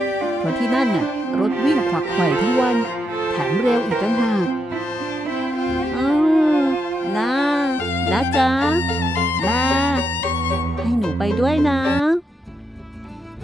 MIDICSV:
0, 0, Header, 1, 5, 480
1, 0, Start_track
1, 0, Key_signature, -1, "major"
1, 0, Tempo, 530973
1, 1149, Time_signature, 6, 3, 24, 8
1, 4033, Tempo, 556586
1, 6913, Tempo, 539084
1, 10649, End_track
2, 0, Start_track
2, 0, Title_t, "Violin"
2, 0, Program_c, 0, 40
2, 0, Note_on_c, 0, 79, 54
2, 421, Note_off_c, 0, 79, 0
2, 426, Note_on_c, 0, 79, 51
2, 1131, Note_off_c, 0, 79, 0
2, 1390, Note_on_c, 0, 81, 49
2, 1853, Note_off_c, 0, 81, 0
2, 1861, Note_on_c, 0, 82, 47
2, 2095, Note_off_c, 0, 82, 0
2, 2105, Note_on_c, 0, 82, 56
2, 2573, Note_off_c, 0, 82, 0
2, 2818, Note_on_c, 0, 81, 50
2, 3291, Note_off_c, 0, 81, 0
2, 3295, Note_on_c, 0, 79, 47
2, 3531, Note_off_c, 0, 79, 0
2, 3537, Note_on_c, 0, 79, 55
2, 4019, Note_off_c, 0, 79, 0
2, 4267, Note_on_c, 0, 81, 47
2, 4729, Note_off_c, 0, 81, 0
2, 4741, Note_on_c, 0, 79, 41
2, 4973, Note_off_c, 0, 79, 0
2, 4979, Note_on_c, 0, 79, 50
2, 5451, Note_off_c, 0, 79, 0
2, 5710, Note_on_c, 0, 81, 40
2, 6136, Note_off_c, 0, 81, 0
2, 6185, Note_on_c, 0, 79, 60
2, 6556, Note_on_c, 0, 81, 53
2, 6568, Note_off_c, 0, 79, 0
2, 6668, Note_on_c, 0, 79, 66
2, 6681, Note_off_c, 0, 81, 0
2, 6908, Note_on_c, 0, 77, 80
2, 6921, Note_off_c, 0, 79, 0
2, 7274, Note_off_c, 0, 77, 0
2, 7285, Note_on_c, 0, 79, 72
2, 7332, Note_off_c, 0, 79, 0
2, 7382, Note_on_c, 0, 81, 71
2, 7453, Note_off_c, 0, 81, 0
2, 7620, Note_on_c, 0, 82, 72
2, 7997, Note_on_c, 0, 81, 77
2, 8010, Note_off_c, 0, 82, 0
2, 8115, Note_on_c, 0, 84, 87
2, 8129, Note_off_c, 0, 81, 0
2, 8343, Note_off_c, 0, 84, 0
2, 8348, Note_on_c, 0, 82, 87
2, 8820, Note_off_c, 0, 82, 0
2, 8828, Note_on_c, 0, 82, 72
2, 9074, Note_on_c, 0, 85, 72
2, 9088, Note_off_c, 0, 82, 0
2, 9315, Note_off_c, 0, 85, 0
2, 10509, Note_on_c, 0, 81, 70
2, 10649, Note_off_c, 0, 81, 0
2, 10649, End_track
3, 0, Start_track
3, 0, Title_t, "Violin"
3, 0, Program_c, 1, 40
3, 0, Note_on_c, 1, 74, 52
3, 432, Note_on_c, 1, 72, 55
3, 446, Note_off_c, 1, 74, 0
3, 1148, Note_off_c, 1, 72, 0
3, 1386, Note_on_c, 1, 72, 51
3, 1851, Note_off_c, 1, 72, 0
3, 1867, Note_on_c, 1, 72, 47
3, 2098, Note_off_c, 1, 72, 0
3, 2108, Note_on_c, 1, 72, 49
3, 2574, Note_off_c, 1, 72, 0
3, 2828, Note_on_c, 1, 72, 49
3, 3292, Note_off_c, 1, 72, 0
3, 3298, Note_on_c, 1, 72, 53
3, 3537, Note_off_c, 1, 72, 0
3, 3543, Note_on_c, 1, 72, 55
3, 4022, Note_off_c, 1, 72, 0
3, 4268, Note_on_c, 1, 72, 51
3, 4729, Note_off_c, 1, 72, 0
3, 4739, Note_on_c, 1, 72, 46
3, 4973, Note_off_c, 1, 72, 0
3, 4982, Note_on_c, 1, 72, 40
3, 5452, Note_off_c, 1, 72, 0
3, 5706, Note_on_c, 1, 72, 38
3, 6416, Note_off_c, 1, 72, 0
3, 6427, Note_on_c, 1, 72, 38
3, 6900, Note_off_c, 1, 72, 0
3, 6906, Note_on_c, 1, 77, 57
3, 6977, Note_off_c, 1, 77, 0
3, 7148, Note_on_c, 1, 77, 48
3, 7219, Note_off_c, 1, 77, 0
3, 7391, Note_on_c, 1, 77, 45
3, 7462, Note_off_c, 1, 77, 0
3, 7632, Note_on_c, 1, 77, 49
3, 7703, Note_off_c, 1, 77, 0
3, 7876, Note_on_c, 1, 77, 46
3, 7947, Note_off_c, 1, 77, 0
3, 8123, Note_on_c, 1, 77, 46
3, 8195, Note_off_c, 1, 77, 0
3, 8360, Note_on_c, 1, 73, 57
3, 8431, Note_off_c, 1, 73, 0
3, 8597, Note_on_c, 1, 73, 47
3, 8668, Note_off_c, 1, 73, 0
3, 8839, Note_on_c, 1, 73, 47
3, 8910, Note_off_c, 1, 73, 0
3, 9076, Note_on_c, 1, 73, 53
3, 9147, Note_off_c, 1, 73, 0
3, 9314, Note_on_c, 1, 73, 51
3, 9385, Note_off_c, 1, 73, 0
3, 9562, Note_on_c, 1, 73, 46
3, 9633, Note_off_c, 1, 73, 0
3, 9788, Note_on_c, 1, 72, 57
3, 9859, Note_off_c, 1, 72, 0
3, 10030, Note_on_c, 1, 72, 47
3, 10101, Note_off_c, 1, 72, 0
3, 10272, Note_on_c, 1, 72, 43
3, 10343, Note_off_c, 1, 72, 0
3, 10510, Note_on_c, 1, 74, 52
3, 10581, Note_off_c, 1, 74, 0
3, 10649, End_track
4, 0, Start_track
4, 0, Title_t, "Viola"
4, 0, Program_c, 2, 41
4, 188, Note_on_c, 2, 62, 56
4, 260, Note_off_c, 2, 62, 0
4, 441, Note_on_c, 2, 60, 63
4, 514, Note_off_c, 2, 60, 0
4, 667, Note_on_c, 2, 64, 68
4, 903, Note_off_c, 2, 64, 0
4, 911, Note_on_c, 2, 62, 68
4, 983, Note_off_c, 2, 62, 0
4, 1143, Note_on_c, 2, 53, 68
4, 1774, Note_off_c, 2, 53, 0
4, 1860, Note_on_c, 2, 53, 84
4, 2494, Note_off_c, 2, 53, 0
4, 2575, Note_on_c, 2, 53, 71
4, 3214, Note_off_c, 2, 53, 0
4, 3299, Note_on_c, 2, 52, 69
4, 3944, Note_off_c, 2, 52, 0
4, 4029, Note_on_c, 2, 53, 55
4, 4652, Note_off_c, 2, 53, 0
4, 4736, Note_on_c, 2, 60, 65
4, 5372, Note_off_c, 2, 60, 0
4, 5456, Note_on_c, 2, 53, 46
4, 6103, Note_off_c, 2, 53, 0
4, 6188, Note_on_c, 2, 53, 61
4, 6826, Note_off_c, 2, 53, 0
4, 6907, Note_on_c, 2, 69, 51
4, 6979, Note_off_c, 2, 69, 0
4, 7149, Note_on_c, 2, 69, 59
4, 7220, Note_off_c, 2, 69, 0
4, 7393, Note_on_c, 2, 69, 49
4, 7465, Note_off_c, 2, 69, 0
4, 7640, Note_on_c, 2, 69, 60
4, 7712, Note_off_c, 2, 69, 0
4, 7882, Note_on_c, 2, 69, 57
4, 7954, Note_off_c, 2, 69, 0
4, 8116, Note_on_c, 2, 69, 51
4, 8188, Note_off_c, 2, 69, 0
4, 8353, Note_on_c, 2, 67, 51
4, 8424, Note_off_c, 2, 67, 0
4, 8601, Note_on_c, 2, 67, 54
4, 8672, Note_off_c, 2, 67, 0
4, 8837, Note_on_c, 2, 67, 45
4, 8908, Note_off_c, 2, 67, 0
4, 9077, Note_on_c, 2, 67, 60
4, 9148, Note_off_c, 2, 67, 0
4, 9321, Note_on_c, 2, 67, 51
4, 9392, Note_off_c, 2, 67, 0
4, 9555, Note_on_c, 2, 67, 49
4, 9626, Note_off_c, 2, 67, 0
4, 9794, Note_on_c, 2, 69, 44
4, 9865, Note_off_c, 2, 69, 0
4, 10039, Note_on_c, 2, 69, 57
4, 10110, Note_off_c, 2, 69, 0
4, 10275, Note_on_c, 2, 69, 44
4, 10346, Note_off_c, 2, 69, 0
4, 10514, Note_on_c, 2, 67, 57
4, 10585, Note_off_c, 2, 67, 0
4, 10649, End_track
5, 0, Start_track
5, 0, Title_t, "Cello"
5, 0, Program_c, 3, 42
5, 0, Note_on_c, 3, 67, 70
5, 192, Note_on_c, 3, 65, 72
5, 205, Note_off_c, 3, 67, 0
5, 428, Note_off_c, 3, 65, 0
5, 434, Note_on_c, 3, 64, 77
5, 905, Note_on_c, 3, 62, 76
5, 918, Note_off_c, 3, 64, 0
5, 1138, Note_off_c, 3, 62, 0
5, 1143, Note_on_c, 3, 60, 76
5, 1378, Note_on_c, 3, 67, 85
5, 1391, Note_off_c, 3, 60, 0
5, 1615, Note_on_c, 3, 65, 73
5, 1628, Note_off_c, 3, 67, 0
5, 1846, Note_off_c, 3, 65, 0
5, 1852, Note_on_c, 3, 67, 93
5, 2095, Note_on_c, 3, 69, 83
5, 2108, Note_off_c, 3, 67, 0
5, 2332, Note_on_c, 3, 70, 82
5, 2346, Note_off_c, 3, 69, 0
5, 2571, Note_on_c, 3, 65, 75
5, 2585, Note_off_c, 3, 70, 0
5, 2808, Note_off_c, 3, 65, 0
5, 2813, Note_on_c, 3, 69, 82
5, 3050, Note_off_c, 3, 69, 0
5, 3055, Note_on_c, 3, 67, 74
5, 3287, Note_off_c, 3, 67, 0
5, 3292, Note_on_c, 3, 69, 88
5, 3365, Note_off_c, 3, 69, 0
5, 3534, Note_on_c, 3, 70, 92
5, 3607, Note_off_c, 3, 70, 0
5, 3774, Note_on_c, 3, 72, 77
5, 3847, Note_off_c, 3, 72, 0
5, 4019, Note_on_c, 3, 60, 73
5, 4089, Note_off_c, 3, 60, 0
5, 4251, Note_on_c, 3, 64, 68
5, 4320, Note_off_c, 3, 64, 0
5, 4490, Note_on_c, 3, 62, 67
5, 4725, Note_on_c, 3, 64, 82
5, 4738, Note_off_c, 3, 62, 0
5, 4966, Note_off_c, 3, 64, 0
5, 4972, Note_on_c, 3, 65, 73
5, 5213, Note_on_c, 3, 67, 65
5, 5226, Note_off_c, 3, 65, 0
5, 5451, Note_on_c, 3, 65, 66
5, 5464, Note_off_c, 3, 67, 0
5, 6667, Note_off_c, 3, 65, 0
5, 6906, Note_on_c, 3, 41, 63
5, 7548, Note_off_c, 3, 41, 0
5, 7633, Note_on_c, 3, 41, 74
5, 8270, Note_off_c, 3, 41, 0
5, 8359, Note_on_c, 3, 40, 63
5, 8990, Note_off_c, 3, 40, 0
5, 9076, Note_on_c, 3, 40, 69
5, 9711, Note_off_c, 3, 40, 0
5, 9798, Note_on_c, 3, 41, 61
5, 10430, Note_off_c, 3, 41, 0
5, 10520, Note_on_c, 3, 41, 75
5, 10649, Note_off_c, 3, 41, 0
5, 10649, End_track
0, 0, End_of_file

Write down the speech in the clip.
เพราะที่นั่นน่ะรถวิ่งขวักไขว่ทั้งวันแถมเร็วอีกตั้งหากเออนะนะจ๊ะแม่ให้หนูไปด้วยนะ